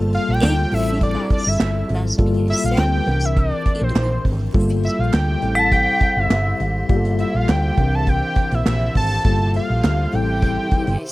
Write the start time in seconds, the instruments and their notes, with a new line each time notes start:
Already playing: fingered electric bass G1, tine electric piano G3 A#3 F4 A4
0.13 analog synth lead F5, closed hi-hat
0.29 fingered electric bass A#1, analog synth lead G5
0.42 fingered electric bass D2, snare, clap, closed hi-hat
0.44 analog synth lead G5, clap
0.71 fingered electric bass A1, tine electric piano G3 C4 E4 A4, analog synth lead E5, closed hi-hat
1.01 analog synth lead D5, kick, closed hi-hat
1.30 analog synth lead D5, kick, closed hi-hat
1.47 fingered electric bass G1, analog synth lead E5
1.60 fingered electric bass G1, snare, clap, closed hi-hat
1.89 fingered electric bass G#1, closed hi-hat
2.18 fingered electric bass G1, tine electric piano G3 A#3 F4 A4, kick, closed hi-hat
2.34 closed hi-hat
2.48 analog synth lead E5, closed hi-hat
2.64 fingered electric bass A#1, analog synth lead F5
2.78 fingered electric bass D2, snare, clap, closed hi-hat
2.79 analog synth lead G5, clap
3.06 fingered electric bass C2, tine electric piano E3 C4 D4 A#4, closed hi-hat
3.25 analog synth lead E5
3.37 analog synth lead D5, kick, closed hi-hat
3.66 kick, closed hi-hat
3.81 fingered electric bass A#1, analog synth lead C5
3.95 fingered electric bass A#1, snare, clap, closed hi-hat
4.25 fingered electric bass G#1, kick, open hi-hat
4.54 fingered electric bass G1, tine electric piano G3 A#3 F4 A4, kick, closed hi-hat
4.70 closed hi-hat
4.83 analog synth lead E5, closed hi-hat
4.99 fingered electric bass A#1, analog synth lead F5
5.13 fingered electric bass D2, analog synth lead G5, snare, clap, closed hi-hat
5.15 clap
5.42 fingered electric bass A1, tine electric piano G3 C4 E4 A4, closed hi-hat
5.59 analog synth lead A5
5.72 analog synth lead G5, kick, closed hi-hat
6.01 kick, closed hi-hat
6.17 fingered electric bass G1, analog synth lead E5
6.30 fingered electric bass G1, snare, clap, closed hi-hat
6.60 fingered electric bass G#1, closed hi-hat
6.89 fingered electric bass G1, tine electric piano G3 A#3 F4 G4, kick, closed hi-hat
6.96 tine electric piano A4
7.05 closed hi-hat
7.19 analog synth lead E5, closed hi-hat
7.34 fingered electric bass A#1, analog synth lead F5
7.48 fingered electric bass D2, analog synth lead G5, snare, clap, closed hi-hat
7.77 fingered electric bass C2, tine electric piano E3 C4 D4 A#4, kick, closed hi-hat
7.95 analog synth lead A5
8.07 analog synth lead G5, kick, closed hi-hat
8.36 kick, closed hi-hat
8.51 fingered electric bass A#1, analog synth lead E5, closed hi-hat
8.66 fingered electric bass A#1, analog synth lead E5, snare, clap, closed hi-hat
8.95 fingered electric bass G#1, analog synth lead A5, kick, closed hi-hat
9.24 fingered electric bass G1, tine electric piano G3 A#3 F4 A4, kick, closed hi-hat
9.54 analog synth lead F5, closed hi-hat
9.70 fingered electric bass A#1
9.83 fingered electric bass D2, snare, clap, closed hi-hat
10.12 fingered electric bass A1, tine electric piano G3 C4 E4 A4, analog synth lead G5, closed hi-hat
10.42 kick, closed hi-hat
10.71 kick, closed hi-hat
10.87 fingered electric bass G1, closed hi-hat